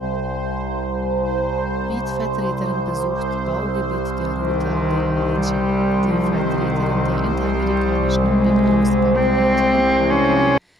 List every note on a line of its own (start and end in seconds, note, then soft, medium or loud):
0.00 10.58 C2 medium
0.00 10.58 C5 medium
4.42 5.38 D#3 medium
5.37 6.12 G3 medium
6.10 6.35 F3 medium
6.33 7.30 D#3 medium
7.28 8.21 G3 medium
8.22 9.17 G#3 loud
9.16 10.12 C4 loud
10.10 10.58 C#4 loud